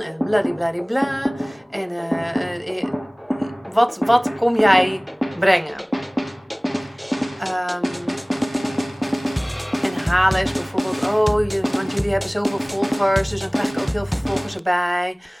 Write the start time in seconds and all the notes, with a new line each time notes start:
0.07 closed hi-hat
0.21 snare
0.31 closed hi-hat
0.44 snare
0.55 closed hi-hat
0.79 closed hi-hat
1.02 snare, closed hi-hat
1.25 snare, closed hi-hat
1.40 snare
1.49 closed hi-hat
1.74 closed hi-hat
1.87 closed hi-hat
1.98 closed hi-hat
2.11 snare
2.21 closed hi-hat
2.35 snare
2.46 closed hi-hat
2.69 closed hi-hat
2.83 snare
2.93 snare, closed hi-hat
3.17 open hi-hat
3.30 snare
3.40 snare, closed hi-hat
3.65 closed hi-hat
3.88 closed hi-hat
4.01 snare
4.12 closed hi-hat
4.25 snare
4.36 closed hi-hat
4.59 snare, closed hi-hat
4.65 snare, closed hi-hat
4.72 snare, closed hi-hat
4.78 snare, closed hi-hat
4.82 snare, closed hi-hat
5.07 closed hi-hat
5.21 snare
5.31 closed hi-hat
5.55 closed hi-hat
5.68 closed hi-hat
5.79 closed hi-hat
5.92 snare
6.02 closed hi-hat
6.17 snare
6.27 closed hi-hat
6.50 closed hi-hat
6.64 snare
6.74 snare, closed hi-hat
6.98 open hi-hat
7.11 snare
7.21 snare, closed hi-hat
7.46 closed hi-hat
7.69 closed hi-hat
7.83 snare
7.94 closed hi-hat
8.08 snare
8.17 closed hi-hat
8.30 snare
8.42 snare, closed hi-hat
8.54 snare, closed hi-hat
8.64 snare, closed hi-hat
8.78 snare, closed hi-hat
9.01 snare
9.13 snare
9.25 snare
9.36 kick, closed hi-hat, crash
9.49 closed hi-hat
9.59 closed hi-hat
9.73 snare
9.83 snare, closed hi-hat
9.97 snare
10.06 kick, closed hi-hat
10.31 kick, closed hi-hat
10.46 snare
10.55 snare, closed hi-hat
10.78 snare, open hi-hat
10.92 snare
11.02 snare, closed hi-hat
11.26 kick, closed hi-hat
11.50 closed hi-hat
11.64 snare
11.73 snare, closed hi-hat
11.88 snare
11.97 kick, closed hi-hat
12.21 closed hi-hat
12.45 snare, closed hi-hat
12.59 snare
12.69 closed hi-hat
12.82 snare
12.92 snare, closed hi-hat
13.16 kick, closed hi-hat
13.30 closed hi-hat
13.41 closed hi-hat
13.54 snare
13.64 snare, closed hi-hat
13.77 snare
13.87 kick, closed hi-hat
14.12 kick, closed hi-hat
14.25 snare
14.35 snare, closed hi-hat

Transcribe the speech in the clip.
En bladibladibla. En uh, wat, wat kom jij brengen? Um, en halen is bijvoorbeeld, oh, want jullie hebben zoveel volgers, dus dan krijg ik ook heel veel volgers erbij.